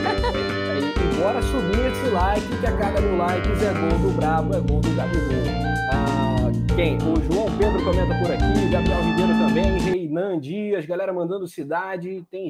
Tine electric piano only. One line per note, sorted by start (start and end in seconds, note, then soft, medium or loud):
0.18 0.81 G3 medium
0.18 0.82 B3 medium
0.18 0.82 F#4 medium
0.18 0.82 B4 medium
0.96 1.59 G3 medium
0.96 1.60 B3 medium
0.96 1.60 F#4 medium
0.96 1.60 A4 medium
1.74 2.50 G3 medium
1.74 2.50 B3 medium
1.74 2.50 F#4 medium
1.74 2.50 A4 medium
2.66 3.30 G3 medium
2.66 3.30 B3 medium
2.66 3.30 F#4 medium
2.66 3.30 A4 medium
2.66 2.95 C#5 medium
2.98 3.26 D5 medium
3.29 3.58 E5 medium
3.45 3.90 G3 medium
3.45 3.90 B3 medium
3.45 3.91 F#4 medium
3.45 3.91 B4 medium
3.60 3.74 F#5 medium
3.75 3.89 G5 medium
3.90 4.92 C4 medium
3.90 4.92 D4 medium
3.90 4.92 A4 medium
3.90 4.92 A#4 loud
3.90 4.19 A5 medium
5.14 5.78 C4 medium
5.14 5.78 D4 medium
5.14 5.78 A4 medium
5.14 5.78 A#4 medium
5.93 6.56 A3 medium
5.93 6.56 C4 medium
5.93 6.56 D4 medium
5.93 6.56 F4 medium
6.70 7.46 C4 medium
6.70 7.46 D4 medium
6.70 7.46 A4 medium
6.70 7.46 A#4 loud
7.63 8.26 C4 medium
7.63 8.26 D4 medium
7.63 8.26 A4 medium
7.63 8.26 A#4 medium
8.40 8.84 A3 medium
8.40 8.86 C4 medium
8.40 8.86 D4 medium
8.40 8.87 G4 medium
8.85 9.87 A3 medium
8.85 9.87 B3 medium
8.85 9.88 C#4 medium
8.85 9.88 A4 medium